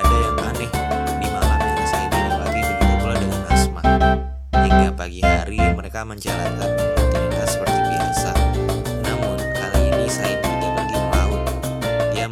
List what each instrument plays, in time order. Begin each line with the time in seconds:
Already playing: nylon-string guitar F3 A#3 F4, flute D6
0.04 fingered electric bass D2, nylon-string guitar D3, cavaquinho D4 A#4 D5 F5, pandeiro, tamborim, shaker, surdo
0.22 cavaquinho A#4 D5 F5, pandeiro, shaker
0.38 nylon-string guitar F3 A#3 F4, pandeiro, tamborim
0.54 cavaquinho A#4 D5 F5, pandeiro, shaker, surdo
0.73 fingered electric bass D2, nylon-string guitar D3 A3 C4 F#4, cavaquinho D4 A4 C5 F#5, flute F#5, pandeiro, shaker, surdo
0.91 nylon-string guitar A3 C4 F#4, cavaquinho A4 C5 F#5, pandeiro, tamborim, shaker
1.07 muted cavaquinho stroke, pandeiro, shaker
1.23 cavaquinho A4 C5 F#5, pandeiro, shaker, surdo
1.42 fingered electric bass D2, nylon-string guitar A2, flute A5, pandeiro, tamborim, shaker, surdo
1.60 nylon-string guitar A3 C4 F#4, cavaquinho A4 C5 F#5, pandeiro, tamborim, shaker
1.76 nylon-string guitar A3 C4 F#4, cavaquinho D4 A4 C5 F#5, pandeiro
1.92 fingered electric bass D2, cavaquinho A4 C5 F#5, pandeiro, tamborim, shaker, surdo
2.11 fingered electric bass D2, nylon-string guitar D3 G3 A#3 F4, cavaquinho F4 A#4 D5 G5, flute A#5, pandeiro, tamborim, shaker, surdo
2.30 cavaquinho A#4 D5 G5, flute G5, pandeiro, shaker
2.46 flute F5, muted cavaquinho stroke, pandeiro, tamborim
2.62 cavaquinho A#4 D5 G5, pandeiro, shaker, surdo
2.81 fingered electric bass G2, nylon-string guitar D3 G3 A#3 F4, cavaquinho F4 A#4 D5 G5, pandeiro, tamborim, shaker, surdo
2.98 cavaquinho A#4 D5 G5, pandeiro, shaker
3.15 nylon-string guitar G3 A#3 F4, pandeiro, tamborim
3.31 cavaquinho A#4 D5 G5, pandeiro, shaker, surdo
3.50 fingered electric bass C2, nylon-string guitar G3 A3 C4, cavaquinho A4 C5 E5, flute G5, surdo
3.84 fingered electric bass C2, nylon-string guitar G3 A3 C4, cavaquinho A4 C5 E5, flute G5, surdo
4.00 fingered electric bass C2, nylon-string guitar G3 A3 C4, cavaquinho A4 C5 E5, flute G5, surdo
4.53 fingered electric bass C2, nylon-string guitar G3 A3 C4, cavaquinho A4 C5 E5, flute G5, surdo
4.70 fingered electric bass C2, nylon-string guitar G3 A3 C4, cavaquinho A4 C5 E5, flute G5, surdo
5.22 fingered electric bass F2, nylon-string guitar F3 A3 C4, cavaquinho C5 D#5 F5, flute F5, surdo
5.58 fingered electric bass F2, nylon-string guitar F3 A3 C4, cavaquinho C5 D#5 F5, flute F5, surdo
6.27 fingered electric bass A#1, nylon-string guitar A#2 F3 A3 D4, cavaquinho A#4 D5 F5 A5, pandeiro, shaker, surdo
6.45 cavaquinho D5 F5 A5, pandeiro, tamborim, shaker
6.61 flute D5, muted cavaquinho stroke, pandeiro
6.78 nylon-string guitar F3 A3 D4, cavaquinho D5 F5 A5, pandeiro, shaker, surdo
6.97 fingered electric bass A#1, nylon-string guitar F2, flute C5, pandeiro, tamborim, shaker, surdo
7.15 nylon-string guitar F3 A3 D4, cavaquinho D5 F5 A5, pandeiro, tamborim, shaker
7.30 cavaquinho A#4 D5 F5 A5, flute D5, pandeiro
7.47 cavaquinho D5 F5 A5, pandeiro, tamborim, shaker, surdo
7.65 fingered electric bass A#1, nylon-string guitar A#2 A3 D4 G4, cavaquinho A#4 D5 G5 A5, flute G5, pandeiro, tamborim, shaker, surdo
7.84 cavaquinho D5 G5 A5, pandeiro, shaker
8.00 muted cavaquinho stroke, pandeiro, tamborim, surdo
8.16 fingered electric bass A#1, nylon-string guitar A3 D4 G4, cavaquinho D5 G5 A5, pandeiro, shaker, surdo
8.35 fingered electric bass A#1, nylon-string guitar A#2, cavaquinho A#4 D5 G5 A5, pandeiro, tamborim, shaker, surdo
8.53 nylon-string guitar A3 D4 G4, cavaquinho D5 G5 A5, pandeiro, shaker
8.69 pandeiro, tamborim, shaker
8.85 fingered electric bass B1, cavaquinho D5 G5 A5, pandeiro, shaker, surdo
9.04 fingered electric bass C2, nylon-string guitar C3 A#3 D#4 G4, cavaquinho D#4 A#4 C5 D#5, pandeiro, shaker, surdo
9.23 cavaquinho A#4 C5 D#5, pandeiro, tamborim, shaker
9.38 flute D#5, muted cavaquinho stroke, pandeiro, shaker
9.54 nylon-string guitar A#3 D#4 G4, cavaquinho A#4 C5 D#5, pandeiro, shaker, surdo
9.74 fingered electric bass C2, nylon-string guitar G2, flute D5, pandeiro, tamborim, shaker, surdo
9.91 nylon-string guitar A#3 D#4 G4, cavaquinho A#4 C5 D#5, pandeiro, tamborim, shaker
10.07 cavaquinho D#4 A#4 C5 D#5, flute D#5, pandeiro
10.24 cavaquinho A#4 C5 D#5, pandeiro, tamborim, shaker, surdo
10.43 fingered electric bass C2, nylon-string guitar C3 A3 D#4 F4, cavaquinho F4 A4 C5 D#5, flute A5, pandeiro, tamborim, shaker, surdo
10.61 cavaquinho A4 C5 D#5, pandeiro, shaker
10.77 muted cavaquinho stroke, pandeiro, tamborim
10.93 fingered electric bass C2, nylon-string guitar A3 D#4 F4, cavaquinho A4 C5 D#5, pandeiro, shaker, surdo
11.12 fingered electric bass C2, nylon-string guitar C3, cavaquinho F4 A4 C5 D#5, pandeiro, tamborim, shaker, surdo
11.30 nylon-string guitar A3 D#4 F4, cavaquinho A4 C5 D#5, pandeiro, shaker
11.47 pandeiro, tamborim, shaker
11.62 fingered electric bass C2, cavaquinho A4 C5 D#5, pandeiro, shaker, surdo
11.81 fingered electric bass A#1, nylon-string guitar A#2 F3 A3 D4, cavaquinho A#4 D5 F5 A5, flute D5, pandeiro, shaker, surdo
11.99 cavaquinho D5 F5 A5, pandeiro, tamborim, shaker
12.15 flute F5, muted cavaquinho stroke, pandeiro